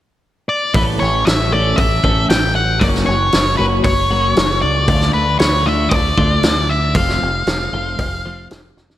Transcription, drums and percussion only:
0.74 kick, open hi-hat
1.27 snare, open hi-hat
1.78 kick, open hi-hat
2.04 kick
2.30 snare, open hi-hat
2.81 kick, open hi-hat
2.95 snare
3.32 snare, open hi-hat
3.84 kick, open hi-hat
4.36 snare, open hi-hat
4.88 kick, open hi-hat
5.01 snare
5.39 snare, open hi-hat
5.91 kick, open hi-hat
6.18 kick
6.43 snare, open hi-hat
6.95 kick, open hi-hat
7.09 snare
7.47 snare, open hi-hat
7.99 kick, open hi-hat
8.51 snare, open hi-hat
8.77 snare
8.90 snare

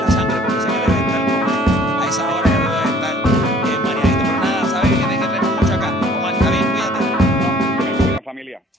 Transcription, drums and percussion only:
0.08 concert bass drum, snare
0.28 snare
0.48 snare
0.68 snare
0.88 concert bass drum, snare
1.08 snare
1.27 snare
1.47 snare
1.67 concert bass drum, snare
1.86 snare
2.06 snare
2.45 concert bass drum, snare
2.85 snare
3.25 concert bass drum, snare
3.44 snare
3.64 snare
3.84 snare
4.04 concert bass drum, snare
4.24 snare
4.43 snare
4.63 snare
4.83 concert bass drum, snare
5.03 snare
5.22 snare
5.42 snare
5.62 concert bass drum, snare
6.01 snare
6.41 concert bass drum, snare
6.61 snare
7.00 snare
7.20 concert bass drum, snare
7.40 snare
7.60 snare
7.79 snare
7.99 concert bass drum, snare

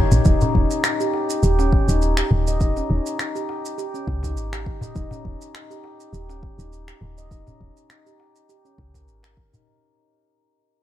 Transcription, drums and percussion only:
0.11 darbuka tek, darbuka dum, shaker
0.25 kick, shaker
0.41 darbuka ka, darbuka dum, shaker
0.55 kick
0.71 shaker
0.83 finger snap, darbuka tek, shaker
1.00 shaker
1.13 darbuka ka, darbuka tek
1.30 shaker
1.43 shaker
1.59 darbuka tek, shaker
1.73 kick
1.89 shaker
2.02 shaker
2.17 finger snap, shaker
2.31 darbuka dum
2.47 shaker
2.61 kick, shaker
2.77 darbuka ka, shaker
3.06 shaker
3.19 finger snap, shaker
3.36 shaker
3.49 darbuka ka, darbuka tek
3.65 shaker
3.78 shaker
3.95 shaker
4.08 kick, darbuka ka
4.23 kick, darbuka tek, shaker
4.37 shaker
4.53 finger snap, darbuka tek, shaker
4.66 kick
4.81 darbuka tek, darbuka dum, shaker
4.96 kick, shaker
5.11 darbuka ka, darbuka dum, shaker
5.25 kick
5.42 shaker
5.54 finger snap, darbuka tek, shaker
5.71 shaker
5.84 darbuka ka, darbuka tek
6.00 shaker
6.14 shaker
6.29 darbuka tek, shaker
6.43 kick
6.59 shaker
6.73 shaker
6.88 finger snap, shaker
7.02 darbuka dum
7.18 shaker
7.31 kick, shaker
7.47 darbuka ka, darbuka dum, shaker
7.61 kick
7.77 shaker
7.89 finger snap, darbuka tek, shaker
8.07 shaker
8.19 darbuka ka, darbuka tek
8.36 shaker
8.49 shaker
8.66 shaker
8.78 kick, darbuka ka
8.94 kick, darbuka tek, shaker
9.08 shaker
9.23 finger snap, darbuka tek, shaker
9.37 kick, darbuka ka
9.54 darbuka tek, darbuka dum, shaker

